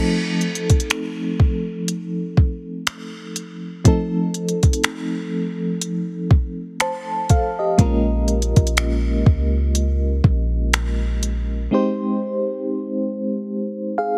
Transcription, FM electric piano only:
0.00 3.81 F3 medium
0.00 3.81 A3 medium
0.00 3.82 C4 medium
0.00 3.82 D#4 medium
0.00 3.82 A4 medium
3.84 7.74 F3 medium
3.84 7.75 A3 medium
3.84 7.75 C4 medium
3.84 7.76 D#4 medium
3.84 6.78 A4 medium
6.81 7.28 C5 medium
6.81 7.27 A5 medium
7.30 7.57 A4 medium
7.30 7.57 F5 medium
7.59 8.06 G4 medium
7.59 8.05 D#5 medium
7.78 11.68 G#3 medium
7.78 11.68 A#3 medium
7.78 7.87 C4 medium
7.78 11.69 F4 medium
7.78 11.69 A#4 medium
7.86 11.72 C#4 medium
11.71 14.17 G#3 medium
11.71 14.17 C4 medium
11.71 13.65 D#4 medium
11.71 13.66 G4 medium
11.71 13.66 C5 medium
13.98 14.17 G#4 medium
13.98 14.17 F5 medium

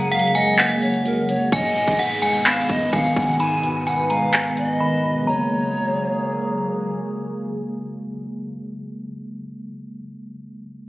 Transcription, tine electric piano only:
0.00 0.82 F#2 loud
0.00 1.29 C#3 medium
0.00 0.35 F#3 loud
0.00 0.36 G#3 medium
0.00 0.59 A#3 loud
0.36 1.53 G#3 medium
0.59 1.52 A#3 loud
1.05 1.52 F#3 medium
1.29 1.52 C#3 medium
1.52 2.69 G#2 medium
1.76 2.93 B2 medium
2.23 3.40 G#3 medium
2.46 3.63 B3 medium
2.93 4.10 D#3 medium
3.17 3.63 B2 medium
3.40 4.57 G#2 medium
3.64 4.81 B2 medium
4.11 5.28 G#3 medium
4.33 5.27 B3 medium
4.81 5.27 D#3 medium
5.04 5.28 B2 medium
5.21 8.43 C#3 medium
5.25 8.47 F#3 medium
5.25 8.51 G#3 medium
5.33 8.55 A#3 medium

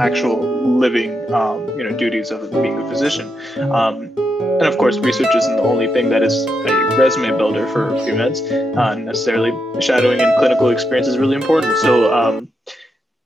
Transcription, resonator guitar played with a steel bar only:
5.03 5.23 C5 medium
5.24 6.43 E5 medium
6.47 6.67 C5 medium
6.68 6.88 A4 medium
6.91 8.09 A4 medium
9.98 10.18 C5 medium
10.19 11.38 E5 medium
11.41 11.61 C5 medium
11.62 11.82 A4 medium
11.84 12.40 A4 medium

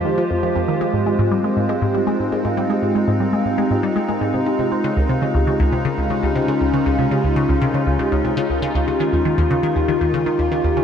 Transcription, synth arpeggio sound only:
0.05 0.09 D#3 medium
0.18 0.22 F3 loud
0.30 0.40 F2 medium
0.43 0.49 F3 loud
0.56 0.59 F2 loud
0.68 0.72 D#3 loud
0.81 0.85 G#3 loud
0.94 1.03 G#2 medium
1.06 1.12 G#3 loud
1.19 1.23 G#2 loud
1.31 1.35 G3 loud
1.44 1.48 G#3 loud
1.57 1.66 G#2 medium
1.69 1.75 G#3 loud
1.82 1.86 G#2 loud
1.94 1.98 G3 loud
2.07 2.11 G#3 loud
2.20 2.29 G#2 medium
2.32 2.38 G#3 loud
2.45 2.49 G#2 loud
2.57 2.61 G3 loud
2.70 2.74 G#3 loud
2.82 2.92 G#2 medium
2.95 3.01 G#3 loud
3.08 3.11 G#2 medium
3.20 3.24 G3 medium
3.33 3.37 G#3 loud
3.46 3.55 G#2 medium
3.58 3.64 G#3 loud
3.71 3.75 G#2 medium
3.83 3.87 G3 loud
3.96 4.00 G#3 loud
4.09 4.12 G#3 medium
4.21 4.31 G#2 loud
4.34 4.40 C3 medium
4.46 4.53 D#4 medium
4.59 4.63 C3 medium
4.72 4.78 C4 medium
4.84 4.91 C#3 loud
4.97 5.01 C#2 medium
5.09 5.13 C3 loud
5.22 5.26 C#3 medium
5.35 5.44 C#2 medium
5.47 5.54 C#3 loud
5.60 5.64 C#2 loud
5.72 5.76 C3 medium
5.85 5.89 C#3 loud
5.98 6.07 C#2 medium
6.10 6.17 C#3 medium
6.23 6.27 C#2 loud
6.36 6.39 C3 medium
6.48 6.52 C#3 loud
6.61 6.70 C#2 medium
6.73 6.80 C#3 loud
6.86 6.90 C#2 loud
6.99 7.02 C3 medium
7.11 7.15 C#3 loud
7.24 7.33 C#2 medium
7.36 7.43 C#3 loud
7.49 7.53 C#2 loud
7.62 7.65 C3 loud
7.74 7.78 C#3 medium
7.87 7.96 C#2 medium
7.99 8.06 C#3 loud
8.12 8.16 C#2 loud
8.24 8.28 C3 loud
8.37 8.41 C#3 loud
8.50 8.59 C#2 medium
8.62 8.69 C#3 loud
8.75 8.79 C#2 loud
8.88 8.91 C#3 medium
9.00 9.04 D#3 loud
9.13 9.22 D#2 medium
9.25 9.32 D#3 loud
9.38 9.42 D#2 loud
9.51 9.54 C#3 loud
9.63 9.67 D#3 loud
9.76 9.85 D#2 medium
9.88 9.95 D#3 loud
10.01 10.05 D#2 loud
10.14 10.17 C#3 loud
10.26 10.30 D#3 loud
10.39 10.48 D#2 medium
10.52 10.58 D#3 loud
10.64 10.68 D#2 loud
10.77 10.80 C#3 loud

